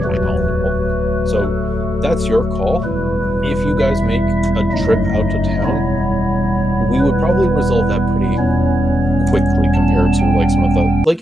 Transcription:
0.04 2.80 D1 medium
0.04 2.80 D2 medium
0.04 2.80 F#3 medium
0.04 2.80 A3 soft
0.04 2.80 F#4 soft
0.04 1.41 B4 medium
1.45 2.34 A4 medium
2.83 4.69 E1 medium
2.83 4.69 E2 medium
2.83 4.69 G3 soft
2.83 4.69 E4 medium
2.83 3.77 B4 medium
3.79 4.70 E5 loud
4.72 5.62 F#1 medium
4.72 5.62 F#2 medium
4.72 5.62 F#3 medium
4.72 5.61 A3 medium
4.72 5.62 D#4 medium
4.72 5.62 D#5 loud
5.64 8.34 E1 medium
5.64 8.34 E2 medium
5.64 8.34 G3 medium
5.64 8.34 B3 medium
5.64 8.34 E4 medium
5.64 6.96 C#5 loud
7.00 7.90 B4 loud
8.38 11.04 E1 medium
8.38 11.04 E2 medium
8.38 11.04 G3 medium
8.38 11.04 B3 medium
8.38 11.04 C#4 medium
8.38 9.70 C#5 loud
9.74 10.12 A5 loud
10.19 11.04 G5 loud

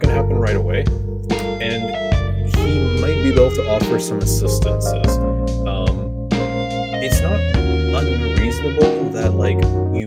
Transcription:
0.04 2.09 G1 loud
0.04 0.95 G3 medium
0.04 0.95 F4 medium
0.04 0.96 A4 medium
0.04 0.96 A#4 loud
0.04 kick loud
0.04 closed hi-hat medium
0.47 closed hi-hat medium
0.86 kick loud
0.86 closed hi-hat soft
1.30 2.20 G3 medium
1.30 2.20 F4 medium
1.30 2.21 A4 medium
1.30 2.22 A#4 medium
1.30 1.94 F5 loud
1.30 snare loud
1.30 closed hi-hat medium
1.70 closed hi-hat soft
1.95 2.13 E5 medium
2.12 2.51 F#1 medium
2.12 2.25 D5 medium
2.12 kick medium
2.12 closed hi-hat medium
2.54 3.76 F1 medium
2.54 3.45 F3 medium
2.54 3.46 D#4 medium
2.54 3.46 G4 medium
2.54 3.39 A#4 medium
2.54 kick loud
2.54 closed hi-hat medium
2.58 3.47 G#4 medium
2.97 closed hi-hat medium
3.36 3.77 G#4 medium
3.36 kick loud
3.36 closed hi-hat medium
3.80 4.71 F3 medium
3.80 4.71 D#4 medium
3.80 4.23 G4 medium
3.80 muted fingered electric bass stroke soft
3.80 snare loud
3.80 closed hi-hat medium
3.84 4.24 A#4 medium
4.21 5.01 G#1 medium
4.21 closed hi-hat soft
4.45 4.64 G#4 medium
4.45 4.63 C5 medium
4.62 4.84 C5 medium
4.62 4.84 D#5 medium
4.62 kick medium
4.62 closed hi-hat medium
4.86 5.25 D5 medium
4.86 5.24 F5 medium
5.04 7.09 A#1 medium
5.04 5.95 A#2 medium
5.04 5.96 G#3 medium
5.04 5.96 C#4 medium
5.04 5.97 C5 loud
5.04 kick loud
5.04 closed hi-hat medium
5.48 closed hi-hat medium
5.86 kick loud
5.86 closed hi-hat medium
6.30 7.21 A#2 medium
6.30 7.21 G#3 medium
6.30 7.22 C#4 medium
6.30 6.38 A#4 medium
6.30 6.93 F5 loud
6.30 snare loud
6.30 closed hi-hat medium
6.40 7.25 C5 medium
6.70 closed hi-hat soft
6.94 7.14 D#5 medium
7.12 7.51 E2 medium
7.12 7.56 C#5 medium
7.12 kick medium
7.12 closed hi-hat medium
7.54 8.76 D#2 loud
7.54 8.46 D#3 medium
7.54 8.46 C#4 medium
7.54 8.46 F4 medium
7.54 8.47 F#4 medium
7.54 8.76 A#4 medium
7.54 kick loud
7.54 closed hi-hat medium
7.98 closed hi-hat medium
8.36 kick loud
8.36 closed hi-hat soft
8.80 9.70 D#3 medium
8.80 9.22 C#4 medium
8.80 9.23 F4 medium
8.80 9.23 F#4 medium
8.80 muted fingered electric bass stroke soft
8.80 snare loud
8.80 closed hi-hat medium
9.21 10.00 F#2 medium
9.21 9.42 A#4 medium
9.21 9.42 C#5 medium
9.21 closed hi-hat soft
9.43 9.63 F#4 medium
9.43 9.63 A#4 medium
9.63 9.84 D#4 medium
9.63 9.83 F#4 medium
9.63 kick medium
9.63 closed hi-hat medium
9.86 10.00 C4 medium
9.86 10.00 D#4 medium

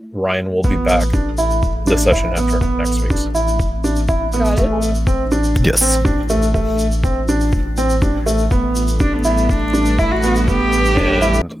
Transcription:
0.64 4.55 A1 medium
0.64 0.94 B3 medium
0.64 kick medium
0.64 shaker soft
0.89 shaker medium
1.00 shaker medium
1.13 1.28 D4 medium
1.13 kick medium
1.13 shaker soft
1.38 1.68 E4 medium
1.38 shaker medium
1.50 shaker soft
1.63 kick medium
1.63 shaker soft
1.87 2.02 D4 medium
1.87 shaker medium
2.00 shaker medium
2.12 2.27 E4 medium
2.12 kick medium
2.12 shaker soft
2.36 2.52 B3 medium
2.36 shaker medium
2.49 shaker medium
2.61 2.91 B3 medium
2.61 kick medium
2.61 shaker soft
2.85 shaker medium
2.98 shaker soft
3.10 3.25 D4 medium
3.10 kick medium
3.10 shaker soft
3.35 3.64 E4 medium
3.35 shaker medium
3.48 shaker medium
3.59 kick medium
3.59 shaker soft
3.84 3.99 D4 medium
3.84 shaker medium
3.96 shaker medium
4.08 4.23 E4 medium
4.08 kick medium
4.08 shaker soft
4.32 4.48 B3 medium
4.32 shaker medium
4.45 shaker soft
4.57 8.49 A1 medium
4.57 4.87 A3 medium
4.57 kick loud
4.57 shaker soft
4.82 shaker medium
4.94 shaker medium
5.07 5.22 C4 medium
5.07 kick loud
5.07 shaker medium
5.32 5.61 D4 medium
5.32 shaker medium
5.44 shaker medium
5.55 kick medium
5.55 shaker soft
5.80 5.96 C4 medium
5.80 shaker medium
5.93 shaker medium
6.05 6.20 D4 medium
6.05 kick medium
6.05 shaker soft
6.29 6.45 A3 medium
6.29 shaker medium
6.42 shaker medium
6.54 6.84 A3 medium
6.54 kick medium
6.54 shaker soft
6.79 shaker medium
6.92 shaker soft
7.04 7.19 C4 medium
7.04 kick loud
7.04 shaker soft
7.28 7.58 D4 medium
7.28 shaker medium
7.40 shaker soft
7.52 kick medium
7.52 shaker soft
7.77 7.92 C4 medium
7.77 shaker medium
7.90 shaker medium
8.02 8.17 D4 medium
8.02 kick loud
8.02 shaker soft
8.26 8.41 A3 medium
8.26 shaker medium
8.38 shaker soft
8.51 11.42 A1 medium
8.51 11.42 A3 medium
8.51 8.81 B3 medium
8.51 kick medium
8.51 shaker soft
8.73 11.42 D4 medium
8.73 shaker medium
8.85 11.42 G3 medium
8.85 shaker medium
9.00 9.15 D4 medium
9.00 kick medium
9.00 shaker soft
9.13 9.52 B3 medium
9.24 9.54 E4 medium
9.24 shaker medium
9.38 shaker soft
9.49 10.00 D4 medium
9.49 kick medium
9.49 shaker soft
9.68 11.42 B4 medium
9.74 9.88 D4 medium
9.74 shaker medium
9.85 shaker soft
9.99 10.14 E4 medium
9.99 10.13 E4 loud
9.99 kick medium
9.99 shaker soft
10.11 10.50 F#4 loud
10.23 10.38 B3 medium
10.23 shaker medium
10.35 shaker soft
10.48 10.78 B3 medium
10.48 11.42 G4 loud
10.48 kick medium
10.48 shaker soft
10.72 shaker medium
10.85 shaker soft
10.97 11.12 D4 medium
10.97 kick medium
10.97 shaker soft
11.22 11.42 E4 medium
11.22 shaker medium
11.34 shaker medium

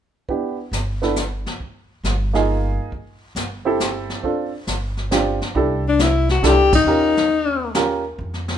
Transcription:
0.29 0.56 B3 soft
0.29 0.56 D4 soft
0.29 0.56 E4 soft
0.29 0.56 G4 soft
0.29 brush sweep soft
0.29 kick soft
0.72 1.45 G1 medium
0.72 snare soft
0.72 hi-hat pedal soft
1.02 1.15 B3 medium
1.02 1.15 D4 medium
1.02 1.15 E4 soft
1.02 1.16 A4 medium
1.02 snare soft
1.16 snare soft
1.16 hi-hat pedal medium
1.46 snare soft
1.60 brush sweep soft
1.60 kick soft
2.04 2.77 G1 medium
2.04 snare soft
2.04 hi-hat pedal soft
2.33 2.89 A#3 medium
2.33 2.89 D#4 medium
2.33 2.90 F4 medium
2.33 2.90 G#4 medium
2.33 snare soft
2.92 brush sweep soft
2.92 kick soft
3.35 4.08 G1 medium
3.35 snare soft
3.35 hi-hat pedal medium
3.65 4.21 C4 medium
3.65 4.21 E4 medium
3.65 4.21 G4 medium
3.65 4.21 A4 medium
3.80 snare soft
3.80 hi-hat pedal medium
4.10 snare soft
4.23 4.50 C4 medium
4.23 4.51 D4 soft
4.23 4.51 F4 soft
4.23 4.51 A4 medium
4.23 brush sweep soft
4.23 kick soft
4.67 5.40 G1 medium
4.67 snare soft
4.67 hi-hat pedal soft
4.97 snare soft
5.11 5.38 C4 medium
5.11 5.38 D4 medium
5.11 5.39 F4 medium
5.11 5.39 G4 medium
5.11 snare medium
5.11 hi-hat pedal medium
5.41 snare soft
5.55 6.39 C2 medium
5.55 5.82 D4 medium
5.55 5.82 E4 medium
5.55 5.82 G4 medium
5.55 5.83 A4 medium
5.55 brush sweep soft
5.55 kick soft
5.88 6.03 D4 medium
5.99 6.30 E4 medium
5.99 snare soft
5.99 hi-hat pedal medium
6.29 6.48 F#4 medium
6.29 snare soft
6.43 6.84 C2 medium
6.43 6.70 D4 medium
6.43 6.70 E4 medium
6.43 6.70 G4 medium
6.43 6.75 G4 medium
6.43 6.70 A4 medium
6.43 snare medium
6.43 hi-hat pedal medium
6.73 7.72 D#4 medium
6.73 kick medium
6.73 ride medium
6.85 8.14 D#2 medium
6.85 7.13 C#4 medium
6.85 7.14 F4 soft
6.85 7.14 G4 medium
6.85 7.14 A#4 medium
6.85 brush sweep soft
7.17 snare soft
7.75 8.02 C#4 medium
7.75 8.02 F4 medium
7.75 8.02 G4 medium
7.75 8.02 A#4 medium
7.75 snare medium
7.75 hi-hat pedal medium
8.18 8.57 F2 medium
8.18 brush sweep soft
8.18 kick soft
8.34 snare soft
8.48 snare soft

